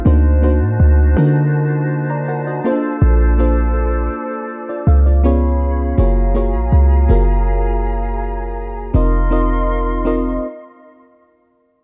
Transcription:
<<
  \new Staff \with { instrumentName = "Flute section" } { \time 4/4 \key d \phrygian \tempo 4 = 81 << { <c'' a''>1~ | <c'' a''>2. <des'' ces'''>4 | bes''1 | <ees'' c'''>2 r2 | } \\ { <fis' ees''>2.~ <fis' ees''>8 <a' d''>8~ | <a' d''>2. <aes' f''>4 | <aes' aes''>1 | <bes' f''>2 r2 | } >> }
  \new Staff \with { instrumentName = "FM electric piano" } { \time 4/4 \key d \phrygian << { r2 r8. <d'' bes''>16 <bes' fis''>16 <fis' ees''>8 r16 | r2 r16 <f' d''>16 <a' f''>16 <f' d''>8 r8. | r1 | r1 | } \\ { <bes d' ees' fis' c''>8 <bes d' ees' fis' c''>8 r8 <bes d' ees' f' fis' bes'>4. r8 <bes des' d' f' a' c''>8~ | <bes des' d' f' a' c''>8 <bes d' f' a' c''>8 r2 <ces' des' f' aes' des''>4 | <bes f' ges' aes' des''>8 <bes f' ges' aes' des''>8 r8 <bes f' ges' aes' bes'>4. r4 | <c' ees' f' bes' ees''>8 <c' ees' f' bes' ees''>8 r8 <c' ees' f' bes' ees''>8 r2 | } >> }
  \new Staff \with { instrumentName = "808-style bass" } { \clef bass \time 4/4 \key d \phrygian d,8. a,16 d,8 d2 r8 | bes,,4. r4 des,4. | ges,,8. bes,,16 des,8 ges,,2~ ges,,8 | f,,2 r2 | }
>>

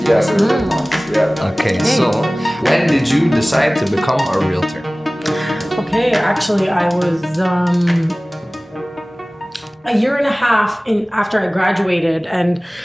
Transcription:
<<
  \new Staff \with { instrumentName = "Grand piano" } { \time 4/4 \key ees \minor \tempo 4 = 138 <ees ees' ges' bes'>2~ <ees ees' ges' bes'>8 <ees ees' ges' des''>4. | <ees ees' ges' bes'>1~ | <ees ees' ges' bes'>1 | <ees ees' ges' bes'>1~ |
<ees ees' ges' bes'>2~ <ees ees' ges' bes'>8 <ees ees' ges' des''>4. | <ees ees' ges' bes'>1~ | <ees ees' ges' bes'>1 | }
  \new Staff \with { instrumentName = "Synth pluck" } { \time 4/4 \key ees \minor <ees ees' bes''>8 ees'8 ges'8 bes''8 ees8 ees'8 ees8 ees'8 | ees8 ees'8 ges'8 bes''8 ees8 ees'8 ees8 ees'8 | ees8 ees'8 ges'8 bes''8 ees8 ees'8 ees8 ees'8 | ees8 ees'8 ges'8 bes''8 ees8 ees'8 ees8 ees'8 |
ees8 ees'8 ges'8 bes''8 ees8 ees'8 ees8 ees'8 | ees8 ees'8 ges'8 bes''8 ees8 ees'8 ees8 ees'8 | ees8 ees'8 ges'8 bes''8 ees8 ees'8 ees8 ees'8 | }
  \new Staff \with { instrumentName = "Analog synth pad" } { \time 4/4 \key ees \minor << { <ges bes ges'>1 | <ges bes ges'>1~ | <ges bes ges'>1 | r1 |
r1 | r1 | r1 | } \\ { ees1~ | ees1~ | ees1 | r1 |
r1 | r1 | r1 | } >> }
  \new Staff \with { instrumentName = "808-style bass" } { \clef bass \time 4/4 \key ees \minor ees,,4. r4. r16 ees,,16 des,,8 | ees,,8. ees,,4 ges,,8. ees,4.~ | ees,16 r2. r8. | ees,,8 ees,16 bes,,4~ bes,,16 des,,8 ees,,4.~ |
ees,,4. r4. r16 ees,,16 des,,8 | r1 | r1 | }
  \new DrumStaff \with { instrumentName = "Drums" } \drummode { \time 4/4 hh8. hh16 \tuplet 3/2 { r16 r16 r16 hh16 hh16 hh16 <hc hh>16 hh16 hh16 hh16 r16 r16 } hh8 hh8 | hh8. hh16 r4 <hc hh>8 hh16 hh16 hh8. hh16 | hh8. hh16 \tuplet 3/2 { r16 r16 r16 hh16 hh16 hh16 } r4 r4 | hh8. hh16 r4 <hc hh>8 hh16 hh16 hh8. hh16 |
hh8. hh16 \tuplet 3/2 { r16 r16 r16 hh16 hh16 hh16 <hc hh>16 hh16 hh16 hh16 r16 r16 } hh8 hh8 | r4 r4 r4 r4 | r4 r4 r4 r4 | }
>>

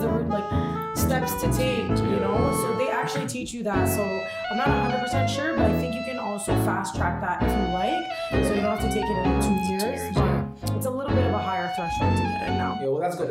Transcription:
<<
  \new Staff \with { instrumentName = "Violin" } { \time 4/4 \key a \major \tempo 4 = 131 r1 | r4 cis'''4 r2 | \key fis \minor e''4. fis''8 gis''8 fis''8 eis''8 cis''8 | e''2 r2 |
fis''4. e''8 dis''8 eis''8 fis''8 ais''8 | gis''2 r2 | fis''4. gis''8 a''8 gis''8 fis''8 r8 | }
  \new Staff \with { instrumentName = "Bandoneon" } { \time 4/4 \key a \major e'8 gis'4 a'8 a'8 b'8. gis'8. | a'2. r4 | \key fis \minor r1 | r1 |
r1 | r1 | r1 | }
  \new Staff \with { instrumentName = "String section" } { \time 4/4 \key a \major r1 | r1 | \key fis \minor <a e' fis'>8 r4. <b cis' eis'>8 r8 <b cis' eis'>8 r8 | <a d' e'>8 r4. <a cis' fis'>8 r8 <a cis' fis'>8 r8 |
<a b dis'>8 r4. <gis bis fis'>8 r8 <gis bis fis'>8 r8 | <b cis' fis'>8 r4. <b cis' eis'>8 r8 <b cis' eis'>8 r8 | <a e' fis'>8 r4. <b dis' a'>8 r8 <b dis' a'>8 r8 | }
  \new Staff \with { instrumentName = "Grand piano" } { \clef bass \time 4/4 \key a \major <e, cis e a e'>8 r8 <e, cis e a e'>8 r8 <e, d e gis b e'>8 r8 <b,, b, d gis b e'>8 r8 | <a,, a, cis a b e'>8 r8 <e,, e, cis a b e'>8 r2 r8 | \key fis \minor <fis, e fis a cis' fis'>8 r4. <cis, cis eis b cis' gis'>8 r8 <gis,, gis,>8 r8 | <e, e b d' a'>8 r4. <a,, a, fis cis' e' a'>8 r8 <e,, e,>8 r8 |
<b,, b, fis b dis' a'>8 r4. <bis,, bis, fis bis dis' gis'>8 r8 <bis,, bis,>8 r32 ais,,32 b,,32 bis,,32 | <cis, cis fis b cis' gis'>8 r4. <cis, cis eis b cis' gis'>8 r8 <gis,, gis,>8 r8 | <fis, fis cis' e' a'>8 r4. <fis, fis b dis' a'>8 r8 <fis, fis>8 r8 | }
  \new Staff \with { instrumentName = "Double bass" } { \clef bass \time 4/4 \key a \major e,8 r8 e,8 r8 e,8 r8 b,,8 r8 | a,,8 r8 e,,8 r2 r8 | \key fis \minor fis,,8 r4. cis,8 r8 gis,,8 r8 | e,8 r4. a,,8 r8 e,,8 r8 |
b,,8 r4. bis,,8 r8 bis,,8 b,,8 | cis,8 r4. cis,8 r8 gis,,8 r8 | fis,,8 r4. fis,,8 r8 fis,,8 r8 | }
>>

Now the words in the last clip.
the route, like steps to take, routines, you know? yeah, so yeah. they actually teach you that. So I'm not 100% sure, but I think you can also fast track that if you like. So you don't have to take it in the two, years, years, but yeah. it's a little bit of a higher threshold to get in now. Yeah, well, that's good.